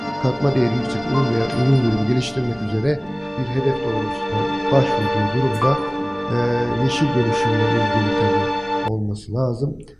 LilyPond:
<<
  \new Staff \with { instrumentName = "Grand piano" } { \time 4/4 \key g \minor \tempo 4 = 81 bes''4. c'''2~ c'''8~ | c'''8 r2. d'''8~ | d'''2~ d'''8 r4. | }
  \new Staff \with { instrumentName = "Violin section" } { \time 4/4 \key g \minor f''2.~ f''8. r16 | a''1 | a''1 | }
  \new Staff \with { instrumentName = "Viola section" } { \time 4/4 \key g \minor <a d'>2.~ <a d'>8. r16 | <d' bes'>1 | <d' bes'>1 | }
  \new Staff \with { instrumentName = "Cello section" } { \clef bass \time 4/4 \key g \minor g,2.~ g,8. r16 | g,1 | g,1 | }
  \new Staff \with { instrumentName = "Double bass section" } { \clef bass \time 4/4 \key g \minor g,,4 r2. | g,,4 r2. | g,,4 r2. | }
>>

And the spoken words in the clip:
katma değeri yüksek ürün veya ürün grubu geliştirmek üzere bir hedef doğrultusunda başvurduğu durumda e, yeşil dönüşümle ilgili tabi olması lazım.